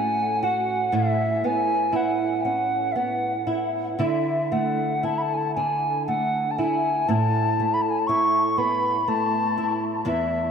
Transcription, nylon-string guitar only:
0.00 0.91 A2 medium
0.00 1.44 A3 soft
0.00 1.47 C#4 soft
0.00 0.41 F#4 soft
0.43 0.92 F#4 soft
0.92 3.98 A2 medium
0.92 1.92 E4 soft
1.44 2.94 B3 soft
1.92 3.46 E4 soft
2.45 4.11 C#4 soft
2.95 4.10 B3 soft
3.47 3.99 E4 soft
3.99 7.08 D3 medium
3.99 5.03 E4 soft
4.52 6.07 A3 soft
5.03 6.58 E4 soft
5.57 7.19 D4 soft
6.08 7.59 A3 soft
6.58 7.09 E4 soft
7.08 10.06 A2 medium
7.08 8.09 E4 soft
7.60 9.07 A3 soft
8.09 9.57 E4 soft
8.58 10.50 B3 soft
9.08 10.15 A3 soft
9.58 10.05 E4 soft
10.05 10.50 E2 medium
10.05 10.50 E4 medium

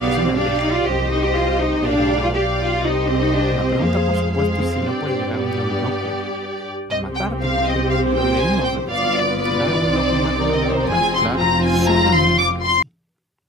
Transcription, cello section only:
0.00 0.24 B3 medium
0.25 0.37 C4 medium
0.37 0.61 D4 medium
0.62 0.74 D#4 medium
0.74 0.86 F4 medium
0.86 1.11 G4 medium
1.11 1.23 D#4 medium
1.24 1.36 G4 medium
1.37 1.61 F4 medium
1.61 1.85 D#4 medium
1.86 2.23 D4 medium
2.23 2.28 F4 medium
2.35 2.43 G4 medium
2.60 2.84 F4 medium
2.84 3.09 D#4 medium
3.09 3.21 C4 medium
3.22 3.34 D#4 medium
3.34 3.58 D4 medium
3.58 3.82 C4 medium
3.82 4.08 A#3 medium
4.08 4.33 G#3 medium
4.34 4.59 G#3 soft
4.60 4.84 C4 medium
4.85 5.36 C4 medium
5.38 6.40 B3 soft
6.91 8.87 C3 soft
8.91 9.88 G2 soft
9.90 10.88 C3 soft
10.90 12.83 F2 soft

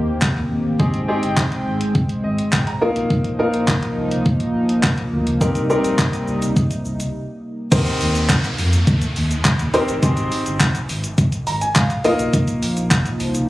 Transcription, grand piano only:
0.79 0.98 C4 medium
0.79 0.98 D#4 medium
0.79 0.99 G4 medium
0.79 0.99 G#4 medium
1.08 1.84 C4 medium
1.08 1.84 D#4 medium
1.08 1.84 G4 medium
1.08 1.84 G#4 medium
2.24 2.51 D#5 medium
2.53 2.66 G5 medium
2.67 3.07 A#5 medium
2.81 3.28 A#3 medium
2.81 3.28 D#4 medium
2.81 3.28 F4 medium
2.81 3.28 A#4 loud
3.39 4.15 A#3 medium
3.39 4.15 D#4 medium
3.39 4.15 F4 medium
3.39 4.15 A#4 loud
5.41 5.60 C4 medium
5.41 5.60 D#4 medium
5.41 5.60 G4 medium
5.41 5.60 A#4 loud
5.70 6.45 C4 medium
5.70 6.46 D#4 medium
5.70 6.46 G4 medium
5.70 6.46 A#4 loud
7.72 8.47 C4 medium
7.72 8.47 D#4 medium
7.72 8.47 G4 medium
7.72 8.47 A#4 medium
7.72 8.48 C5 loud
9.74 9.93 C4 medium
9.74 9.93 D#4 medium
9.74 9.93 G4 medium
9.74 9.93 A#4 medium
9.74 9.93 C5 loud
10.02 10.78 C4 medium
10.02 10.78 D#4 medium
10.02 10.78 G4 medium
10.02 10.78 G#4 medium
10.02 10.78 C5 loud
11.47 11.60 A#5 medium
11.61 11.75 G#5 medium
11.76 12.29 F5 medium
12.04 12.97 A#3 loud
12.04 12.97 D#4 medium
12.04 12.97 F4 medium
12.04 12.97 A#4 medium
12.04 12.97 D#5 loud

